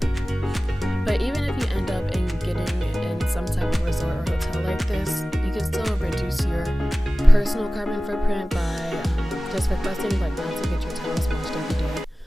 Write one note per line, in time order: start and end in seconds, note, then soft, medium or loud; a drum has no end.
0.01 0.23 F#1 loud
0.01 0.30 A#3 medium
0.01 0.23 C#4 medium
0.01 0.30 C#4 medium
0.01 0.30 F#4 medium
0.01 0.24 F#4 medium
0.01 0.30 A#4 loud
0.01 0.24 A#4 medium
0.01 kick loud
0.01 closed hi-hat medium
0.16 clap medium
0.28 0.49 F#1 medium
0.28 0.42 C#4 medium
0.28 0.42 F#4 medium
0.28 0.41 A#4 medium
0.28 closed hi-hat soft
0.42 0.70 A#3 medium
0.42 0.70 C#4 medium
0.42 0.53 C#4 soft
0.42 0.70 F#4 medium
0.42 0.54 F#4 medium
0.42 0.70 G#4 medium
0.42 0.54 A#4 medium
0.55 kick loud
0.55 clap loud
0.55 closed hi-hat medium
0.69 0.79 F#1 medium
0.69 0.80 C#4 medium
0.69 0.81 F#4 medium
0.69 0.81 A#4 medium
0.81 1.02 F#2 loud
0.81 1.00 A#3 medium
0.81 0.99 C#4 medium
0.81 1.01 C#4 medium
0.81 1.01 F#4 medium
0.81 0.95 F#4 medium
0.81 1.01 A#4 loud
0.81 0.94 A#4 medium
0.81 closed hi-hat soft
0.95 muted clean electric guitar stroke medium
1.08 1.36 A#3 medium
1.08 1.29 C#4 medium
1.08 1.36 C#4 medium
1.08 1.36 F#4 medium
1.08 1.22 F#4 medium
1.08 1.36 A#4 loud
1.08 1.21 A#4 medium
1.08 kick loud
1.08 closed hi-hat medium
1.22 muted clean electric guitar stroke soft
1.34 1.55 F#1 medium
1.34 muted clean electric guitar stroke soft
1.34 closed hi-hat medium
1.48 1.67 A#3 medium
1.48 1.67 C#4 medium
1.48 1.60 C#4 medium
1.48 1.67 F#4 medium
1.48 1.60 F#4 medium
1.48 1.67 G#4 loud
1.48 1.61 A#4 medium
1.61 kick loud
1.61 clap loud
1.61 closed hi-hat medium
1.75 1.85 F#1 medium
1.75 1.88 A#3 medium
1.75 1.88 C#4 medium
1.75 1.88 F#4 medium
1.75 1.88 A#4 loud
1.75 muted clean electric guitar stroke soft
1.87 1.99 G#1 medium
1.87 2.41 B3 medium
1.87 2.09 D#4 medium
1.87 2.41 D#4 medium
1.87 2.41 G#4 medium
1.87 2.01 G#4 medium
1.87 2.41 B4 loud
1.87 2.00 B4 medium
1.87 closed hi-hat soft
2.02 2.12 G1 medium
2.02 muted clean electric guitar stroke soft
2.14 2.35 G#1 loud
2.14 2.36 D#4 medium
2.14 2.36 G#4 medium
2.14 2.36 B4 loud
2.14 kick loud
2.14 closed hi-hat medium
2.28 clap medium
2.40 2.62 G#1 loud
2.40 2.55 D#4 medium
2.40 2.54 G#4 medium
2.40 2.53 B4 medium
2.40 closed hi-hat soft
2.54 2.83 B3 medium
2.54 2.83 D#4 medium
2.54 2.66 D#4 soft
2.54 2.83 G#4 medium
2.54 2.66 G#4 medium
2.54 2.67 B4 medium
2.54 2.83 B4 medium
2.67 muted clean electric guitar stroke soft
2.67 kick loud
2.67 clap loud
2.67 closed hi-hat medium
2.81 2.91 G#1 loud
2.81 2.92 D#4 medium
2.81 2.93 G#4 medium
2.81 2.94 B4 medium
2.94 3.15 G#2 loud
2.94 3.13 B3 medium
2.94 3.11 D#4 medium
2.94 3.13 D#4 medium
2.94 3.13 G#4 medium
2.94 3.08 G#4 medium
2.94 3.13 B4 medium
2.94 3.07 B4 medium
2.94 closed hi-hat soft
3.08 muted clean electric guitar stroke soft
3.20 3.48 B3 medium
3.20 3.42 D#4 medium
3.20 3.48 D#4 medium
3.20 3.49 G#4 medium
3.20 3.34 G#4 medium
3.20 3.49 B4 loud
3.20 3.33 B4 loud
3.20 kick loud
3.20 closed hi-hat medium
3.34 muted clean electric guitar stroke soft
3.47 3.68 G#1 medium
3.47 muted clean electric guitar stroke soft
3.47 closed hi-hat medium
3.61 3.79 B3 medium
3.61 3.79 D#4 medium
3.61 3.72 D#4 soft
3.61 3.79 G#4 medium
3.61 3.73 G#4 medium
3.61 3.73 B4 medium
3.61 3.79 B4 loud
3.74 kick loud
3.74 clap loud
3.74 closed hi-hat medium
3.87 3.97 G#1 medium
3.87 4.15 B3 medium
3.87 4.16 D#4 medium
3.87 3.99 D#4 medium
3.87 4.16 G#4 medium
3.87 3.99 G#4 medium
3.87 4.00 B4 medium
3.87 4.16 B4 medium
4.00 4.11 C#2 medium
4.00 4.17 D#4 medium
4.00 4.14 G#4 medium
4.00 4.13 B4 medium
4.00 closed hi-hat soft
4.14 4.24 D2 medium
4.14 muted clean electric guitar stroke soft
4.26 4.55 A#3 medium
4.26 4.48 D#4 medium
4.26 4.55 D#4 medium
4.26 4.55 F#4 medium
4.26 4.48 F#4 loud
4.26 4.55 A#4 loud
4.26 4.49 A#4 medium
4.26 kick loud
4.26 closed hi-hat medium
4.41 clap medium
4.53 4.74 D#2 medium
4.53 4.67 D#4 medium
4.53 4.66 F#4 medium
4.53 4.66 A#4 medium
4.53 closed hi-hat soft
4.67 4.95 A#3 medium
4.67 4.95 D#4 medium
4.67 4.78 D#4 medium
4.67 4.95 F#4 medium
4.67 4.79 F#4 medium
4.67 4.79 A#4 medium
4.67 4.95 A#4 medium
4.80 kick loud
4.80 clap loud
4.80 closed hi-hat medium
4.93 5.04 D#2 loud
4.93 5.05 D#4 medium
4.93 5.05 F#4 medium
4.93 5.06 A#4 medium
5.06 5.27 D#3 loud
5.06 5.25 A#3 medium
5.06 5.23 D#4 medium
5.06 5.25 D#4 medium
5.06 5.20 F#4 medium
5.06 5.26 F#4 medium
5.06 5.26 A#4 medium
5.06 5.19 A#4 medium
5.06 closed hi-hat soft
5.20 muted clean electric guitar stroke soft
5.32 5.61 A#3 medium
5.32 5.54 D#4 medium
5.32 5.61 D#4 medium
5.32 5.61 F#4 medium
5.32 5.46 F#4 medium
5.32 5.61 A#4 loud
5.32 5.45 A#4 medium
5.32 kick loud
5.32 closed hi-hat medium
5.47 muted clean electric guitar stroke soft
5.59 5.80 D#2 medium
5.59 muted clean electric guitar stroke soft
5.59 closed hi-hat medium
5.73 5.92 A#3 medium
5.73 5.92 D#4 medium
5.73 5.84 D#4 medium
5.73 5.85 F#4 medium
5.73 5.92 F#4 medium
5.73 5.85 A#4 medium
5.73 5.92 A#4 loud
5.86 kick loud
5.86 clap loud
5.86 closed hi-hat medium
6.00 6.10 D#2 medium
6.00 6.28 A#3 medium
6.00 6.28 D#4 medium
6.00 6.28 F#4 medium
6.00 6.28 A#4 loud
6.00 muted clean electric guitar stroke soft
6.12 6.24 B1 medium
6.12 6.34 D#4 medium
6.12 6.26 F#4 medium
6.12 6.25 A#4 loud
6.12 closed hi-hat soft
6.26 6.36 C2 medium
6.26 muted clean electric guitar stroke soft
6.39 6.60 C#2 loud
6.39 6.67 G#3 medium
6.39 6.60 C#4 medium
6.39 6.67 C#4 medium
6.39 6.67 F4 medium
6.39 6.61 F4 medium
6.39 6.67 G#4 medium
6.39 6.61 G#4 medium
6.39 kick loud
6.39 closed hi-hat medium
6.65 6.86 C#2 medium
6.65 6.79 C#4 medium
6.65 6.79 F4 medium
6.65 6.78 G#4 medium
6.65 closed hi-hat soft
6.79 7.07 G#3 medium
6.79 7.08 C#4 medium
6.79 6.91 C#4 soft
6.79 7.08 F4 medium
6.79 6.91 F4 medium
6.79 6.92 G#4 medium
6.79 7.08 G#4 medium
6.92 muted clean electric guitar stroke soft
6.92 kick loud
6.92 clap loud
6.92 closed hi-hat medium
7.06 7.16 C#2 loud
7.06 7.17 C#4 medium
7.06 7.18 F4 medium
7.06 7.18 G#4 medium
7.18 7.39 C#3 medium
7.18 7.38 G#3 medium
7.18 7.36 C#4 medium
7.18 7.38 C#4 medium
7.18 7.38 F4 medium
7.18 7.32 F4 medium
7.18 7.38 G#4 medium
7.18 7.31 G#4 medium
7.18 closed hi-hat soft
7.32 muted clean electric guitar stroke soft
7.45 7.73 G#3 medium
7.45 7.73 C#4 medium
7.45 7.73 F4 medium
7.45 7.73 G#4 medium
7.85 8.04 G#3 medium
7.85 8.04 C#4 medium
7.85 8.04 F4 medium
7.85 8.04 G#4 loud
8.12 8.40 G#3 medium
8.12 8.40 C#4 medium
8.12 8.40 F4 medium
8.12 8.40 G#4 loud
8.51 10.35 C#3 medium
8.51 10.35 F#3 medium
8.51 8.79 A#3 medium
8.51 10.35 A#3 medium
8.51 8.73 C#4 medium
8.51 8.79 C#4 medium
8.51 10.35 F#4 medium
8.51 8.79 F#4 medium
8.51 8.65 F#4 medium
8.51 10.35 A#4 medium
8.51 8.80 A#4 medium
8.51 8.64 A#4 medium
8.51 kick loud
8.51 snare medium
8.51 closed hi-hat medium
8.51 crash medium
8.51 riser medium
8.65 muted clean electric guitar stroke soft
8.78 muted clean electric guitar stroke soft
8.78 closed hi-hat soft
8.92 9.20 A#3 medium
8.92 9.20 C#4 medium
8.92 9.03 C#4 soft
8.92 9.20 F#4 medium
8.92 9.04 F#4 medium
8.92 9.20 G#4 medium
8.92 9.04 A#4 medium
9.05 kick loud
9.05 snare medium
9.05 closed hi-hat medium
9.18 9.30 C#4 medium
9.18 9.30 F#4 medium
9.18 9.31 A#4 medium
9.31 9.50 A#3 medium
9.31 9.50 C#4 medium
9.31 9.50 F#4 medium
9.31 9.50 A#4 medium
9.31 muted clean electric guitar stroke soft
9.31 closed hi-hat soft
9.45 muted clean electric guitar stroke soft
9.57 9.86 A#3 medium
9.57 9.86 C#4 medium
9.57 9.86 F#4 medium
9.57 9.86 G#4 medium
9.57 muted clean electric guitar stroke soft
9.57 kick loud
9.57 snare medium
9.57 closed hi-hat medium
9.72 muted clean electric guitar stroke soft
9.84 9.98 C#4 medium
9.84 9.97 F#4 medium
9.84 9.97 A#4 medium
9.84 closed hi-hat medium
9.98 10.35 A#3 medium
9.98 10.35 C#4 medium
9.98 10.09 C#4 medium
9.98 10.35 F#4 medium
9.98 10.10 F#4 medium
9.98 10.11 A#4 medium
9.98 10.35 A#4 medium
10.10 10.32 C#4 medium
10.10 10.24 F#4 medium
10.10 10.24 A#4 medium
10.10 kick loud
10.10 snare medium
10.10 closed hi-hat medium
10.25 muted clean electric guitar stroke soft
10.37 12.04 D#3 medium
10.37 12.04 G#3 medium
10.37 10.90 B3 medium
10.37 12.04 B3 medium
10.37 10.90 D#4 medium
10.37 10.90 G#4 medium
10.37 12.04 G#4 medium
10.37 12.04 B4 medium
10.37 10.91 B4 medium
10.37 muted clean electric guitar stroke soft
10.37 closed hi-hat soft
10.51 10.62 D#4 medium
10.51 10.63 G#4 medium
10.51 10.64 B4 medium
10.63 10.85 D#4 medium
10.63 10.77 G#4 medium
10.63 10.77 B4 loud
10.63 kick loud
10.63 snare medium
10.63 closed hi-hat medium
10.78 muted clean electric guitar stroke soft
10.90 muted clean electric guitar stroke soft
10.90 closed hi-hat soft
11.04 11.32 B3 medium
11.04 11.32 D#4 medium
11.04 11.16 D#4 medium
11.04 11.32 G#4 medium
11.04 11.16 G#4 medium
11.04 11.17 B4 medium
11.04 11.32 B4 medium
11.17 muted clean electric guitar stroke medium
11.17 kick loud
11.17 snare medium
11.17 closed hi-hat medium
11.31 11.42 D#4 medium
11.31 11.43 G#4 medium
11.31 11.43 B4 medium
11.43 11.63 B3 medium
11.43 11.61 D#4 medium
11.43 11.63 D#4 medium
11.43 11.63 G#4 medium
11.43 11.57 G#4 medium
11.43 11.63 B4 medium
11.43 11.56 B4 medium
11.43 closed hi-hat soft
11.57 muted clean electric guitar stroke soft
11.70 11.98 B3 medium
11.70 11.98 D#4 medium
11.70 11.98 G#4 medium
11.70 11.98 B4 medium
11.70 muted clean electric guitar stroke soft
11.70 kick loud
11.70 snare medium
11.70 closed hi-hat medium
11.84 muted clean electric guitar stroke soft
11.96 12.04 D#4 medium
11.96 12.04 G#4 medium
11.96 12.04 B4 medium
11.96 closed hi-hat medium